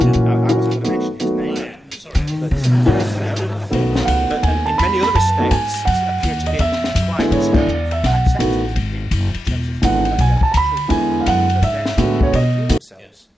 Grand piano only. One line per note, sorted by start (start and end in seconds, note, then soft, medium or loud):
0.00 0.46 E3 medium
0.00 0.46 F#3 medium
0.00 0.46 A#3 medium
0.00 0.46 C#4 medium
0.00 0.47 F#4 medium
0.48 0.70 E3 medium
0.48 0.69 F#3 medium
0.48 0.70 A#3 medium
0.48 0.70 C#4 medium
0.48 0.70 F#4 medium
0.83 1.04 D#3 medium
0.83 1.05 F#3 medium
0.83 1.05 A3 medium
0.83 1.05 B3 medium
0.83 1.05 F#4 medium
1.20 1.56 D#3 medium
1.20 1.56 F#3 soft
1.20 1.56 A3 soft
1.20 1.57 B3 soft
1.20 1.57 F#4 medium
2.86 2.98 E3 medium
2.86 2.99 F#3 medium
2.86 2.99 A#3 medium
2.86 2.99 C#4 medium
2.86 2.99 F#4 medium
3.71 4.71 D#3 soft
3.71 4.71 A3 soft
3.71 4.71 B3 soft
3.71 4.72 F#4 medium
4.02 4.07 F5 medium
4.02 4.44 F#5 medium
4.43 4.67 G#5 medium
4.66 4.80 A5 medium
4.78 5.00 B5 medium
5.03 5.16 B5 medium
5.16 5.53 A5 loud
5.38 5.50 D#3 medium
5.38 5.50 A3 medium
5.38 5.51 B3 medium
5.38 5.51 F#4 medium
5.51 5.85 G#5 medium
5.85 6.47 F#5 medium
6.47 6.59 D#5 medium
6.60 7.28 E5 medium
7.19 7.52 D3 medium
7.19 7.51 G#3 medium
7.19 7.52 B3 medium
7.19 7.52 E4 medium
7.32 7.55 C#5 medium
7.53 7.66 D3 medium
7.53 7.65 G#3 medium
7.53 7.66 B3 medium
7.53 7.66 E4 medium
7.57 7.89 D5 medium
7.92 8.05 E5 medium
8.06 8.73 F#5 medium
8.39 8.60 D#3 medium
8.39 8.60 A3 medium
8.39 8.60 B3 medium
8.39 8.60 F#4 medium
9.82 10.03 D3 medium
9.82 10.03 G#3 soft
9.82 10.04 B3 medium
9.82 10.04 E4 medium
9.82 10.21 F#5 medium
10.21 10.35 G#5 medium
10.37 10.42 G#5 medium
10.43 10.50 A5 medium
10.52 10.56 A#5 medium
10.57 10.93 B5 medium
10.88 11.44 D3 soft
10.88 11.44 G#3 medium
10.88 11.44 B3 soft
10.88 11.44 E4 medium
10.88 11.20 G#5 medium
11.21 11.26 F5 medium
11.28 11.61 F#5 medium
11.63 12.24 E5 medium
11.97 12.34 D3 medium
11.97 12.34 G#3 medium
11.97 12.34 B3 medium
11.97 12.34 F#4 medium
12.23 12.36 C#5 medium
12.35 12.78 D#5 medium
12.69 12.78 D#3 medium
12.69 12.78 A3 medium
12.69 12.78 B3 medium
12.69 12.78 F#4 medium